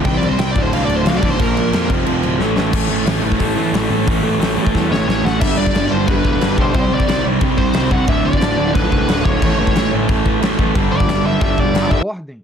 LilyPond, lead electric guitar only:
\new Staff \with { instrumentName = "Lead electric guitar" } { \time 4/4 \key a \dorian \tempo 4 = 180 \tuplet 3/2 { g''8 d''8 c''8 g''8 d''8 c''8 f''8 d''8 c''8 f''8 d''8 c''8 } | bes'4. r2 r8 | r1 | r2 r8 cis''4 fis''8 |
e''8 d''4 c''8 b'4. c''8~ | c''8 d''4 r4 c''4 fis''8 | e''8 d''4. b'4. cis''8~ | cis''8 cis''4 r2 r8 |
r8 d''4 e''8 e''8 d''4 e''8 | }